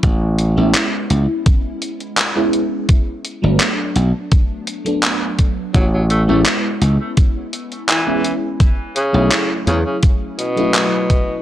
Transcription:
<<
  \new Staff \with { instrumentName = "FM electric piano" } { \time 4/4 \key a \major \tempo 4 = 84 r8. <gis b cis' e'>2~ <gis b cis' e'>8 <gis b cis' e'>8. | r8. <fis a b d'>2 <fis a b d'>4~ <fis a b d'>16 | r8. <gis b cis' e'>2~ <gis b cis' e'>8 <gis b cis' e'>8. | r8. <fis a cis' e'>2 <fis a cis' e'>4~ <fis a cis' e'>16 | }
  \new Staff \with { instrumentName = "Tenor saxophone" } { \clef bass \time 4/4 \key a \major r1 | r1 | fis16 fis16 a16 a16 r2 e8 r8 | r8 cis8. r16 cis16 cis16 r8 b,4. | }
  \new Staff \with { instrumentName = "Slap bass" } { \clef bass \time 4/4 \key a \major a,,8. a,,16 r8 cis,16 r2 r16 | r8. g,,16 r8 b,,16 r2 r16 | a,,8. a,,16 r8 cis,16 r2 r16 | r8. b,,16 r8 e,16 r2 r16 | }
  \new DrumStaff \with { instrumentName = "Drums" } \drummode { \time 4/4 <hh bd>8 hh8 <hc hh>8 hh8 <hh bd>8 hh16 hh16 <hc hh>8 hh8 | <hh bd>8 hh8 <hc hh>8 hh8 <hh bd>8 hh16 hh16 <hc hh>8 <hh bd>8 | <hh bd>8 hh8 <hc hh>8 hh8 <hh bd>8 hh16 hh16 <hc hh>8 hh8 | <hh bd>8 hh8 <hc hh>8 hh8 <hh bd>8 hh16 hh16 <hc hh>8 <hh bd>8 | }
>>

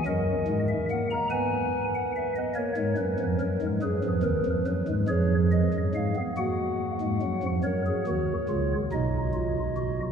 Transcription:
<<
  \new Staff \with { instrumentName = "Pipe organ" } { \time 6/8 \key fis \mixolydian \tempo 4. = 47 << { dis''8. e''16 fis''16 ais''16 gis''8. fis''16 e''16 dis''16 | cis''16 cis''16 b'8 ais'8 gis'8 ais'8 b'8 | cis''8 dis''8 eis''8 fis''4. | cis''4. dis''4. | } \\ { ais'4. b'4. | ais'4. b'4. | gis'4. fis'4. | ais'16 gis'16 fis'8 eis'8 dis'8 eis'8 fis'8 | } >> }
  \new Staff \with { instrumentName = "Pipe organ" } { \clef bass \time 6/8 \key fis \mixolydian <fis, fis>8 <gis, gis>8 ais8 b4. | ais16 <gis, gis>16 <fis, fis>16 <eis, eis>16 <fis, fis>16 <gis, gis>16 <fis, fis>16 <eis, eis>16 <dis, dis>16 <eis, eis>16 <fis, fis>16 <gis, gis>16 | <eis, eis>8. <fis, fis>16 <gis, gis>16 b16 ais8. <gis, gis>16 <fis, fis>16 <eis, eis>16 | <fis, fis>8 <dis, dis>8 <cis, cis>8 <b,, b,>4. | }
>>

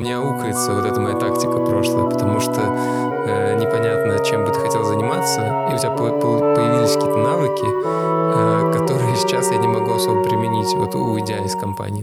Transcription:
<<
  \new Staff \with { instrumentName = "Flute section" } { \time 3/4 \key b \minor \tempo 4 = 60 b''8 d'''8 cis'''8 b''4.~ | b''4 ais''4 ais''4 | b''8 a''8 b''4 b''4 | ais''2~ ais''8 r8 | }
  \new Staff \with { instrumentName = "Cor anglais" } { \time 3/4 \key b \minor fis''4 d''4 e''8 fis''8 | fis''8 e''8 dis''8 cis''8 fis''8 e''8 | d''4. r8 cis''4 | ais'2~ ais'8 r8 | }
  \new Staff \with { instrumentName = "Clarinet" } { \time 3/4 \key b \minor r8 fis'8 e'4 d'4 | ais'2~ ais'8 r8 | r8 a'8 g'8. fis'16 a'8. g'16 | g'4 fis'4 r4 | }
  \new Staff \with { instrumentName = "Bassoon" } { \clef bass \time 3/4 \key b \minor b,2. | cis2. | d4. r8 e4 | fis2~ fis8 r8 | }
>>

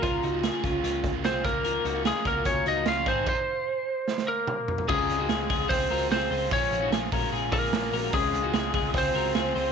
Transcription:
<<
  \new Staff \with { instrumentName = "Lead electric guitar" } { \time 4/4 \key des \major \tempo 4 = 148 f'2. c''8 bes'8~ | bes'4 aes'8 bes'8 des''8 ees''8 f''8 c''8 | c''2~ c''8 bes'4. | aes'2 c''4 c''4 |
des''4 r4. bes'4. | aes'2 c''2 | }
  \new Staff \with { instrumentName = "Clean electric guitar" } { \time 4/4 \key des \major <f' bes'>8 <ees' ges'>8 <f' aes'>8 <des' f'>8 <des' f'>4 <f' aes'>8 <f' bes'>8 | <f' bes'>8 <ees' ges'>8 <f' aes'>8 <ges' bes'>4 <ees' ges'>8 <des' f'>8 <ees' aes'>8 | r1 | <des' f'>8. <ees' ges'>16 <f' aes'>8 <f' aes'>4 <ges' bes'>8 <f' aes'>8 <aes' c''>8 |
<des' f'>8. <ees' ges'>16 <f' aes'>8 <ges' bes'>8 <f' aes'>8 <f' aes'>4 <ges' bes'>8 | <des' f'>8. <ees' ges'>16 <f' aes'>8 <f' aes'>4 <ges' bes'>8 <f' aes'>8 <aes' c''>8 | }
  \new Staff \with { instrumentName = "Trumpet" } { \time 4/4 \key des \major r2. c'8 bes8~ | bes4 aes8 bes8 des'8 ees'8 f'8 c'8 | r2 r8 bes4. | aes2 c'4 c'4 |
des'4 r4. bes4. | aes2 c'2 | }
  \new Staff \with { instrumentName = "Overdriven electric guitar" } { \time 4/4 \key des \major <des aes bes f'>8. <des aes bes f'>8 <des aes bes f'>8 <aes bes f'>4 <aes bes f'>8 <aes bes f'>16 <des f bes f'>8~ | <des f bes f'>8. <des f bes f'>8 <des f bes f'>8 <bes f'>4 <f bes f'>8 <f bes f'>16 <aes, ees aes c' ees'>8 | r1 | <des aes c' f'>8. <des aes c' f'>8. <des aes c' f'>4 <des aes c' f'>8. <des aes c' f'>8. |
<f aes des' f'>8. <bes, f aes des' f'>8. <f aes des' f'>4 <bes, f aes des' f'>8. <bes, f aes des' f'>8. | <des aes c' f'>8. <des aes c' f'>8. <des aes c' f'>4 <des aes c' f'>8. <des aes c' f'>8. | }
  \new Staff \with { instrumentName = "Picked electric bass" } { \clef bass \time 4/4 \key des \major des,8 des,8. r16 des,8 des,8 des,8 c,8 des,8~ | des,8 des,8. r16 des,8 des,8 des,8 des,8 aes,,8 | r1 | des,8 des,8 des,8 des,8 des,8 des,8 des,8 des,8 |
bes,,8 bes,,8 bes,,8 bes,,8 bes,,8 bes,,8 bes,,8 bes,,8 | des,8 des,8 des,8 des,8 des,8 des,8 des,8 des,8 | }
  \new DrumStaff \with { instrumentName = "Drums" } \drummode { \time 4/4 <hh bd>8 hh8 <hh sn>8 <hh bd>8 hh8 <hh bd sn>8 <hh sn>8 <hh bd>8 | hh8 hh8 <hh sn>8 <hh bd>8 <hh bd>8 hh8 <hh sn>8 <hh bd>8 | <cymc bd>4 r4 sn16 sn8. toml8 tomfh16 tomfh16 | <cymc bd>8 <hho hhp>8 <hho hhp sn>8 <hho hhp bd>8 <hho hhp bd>8 <hho hhp>8 <hho hhp sn>8 <hho hhp>8 |
<hho hhp bd>8 <hho hhp>8 <hho hhp sn>8 <hho hhp bd>8 <hho hhp>8 <hho hhp bd>8 <hho hhp sn>8 <hho hhp>8 | <hho hhp bd>8 <hho hhp>8 <hho hhp sn>8 <hho hhp bd>8 <hho hhp bd>8 <hho hhp>8 <hho hhp sn>8 <hho hhp>8 | }
>>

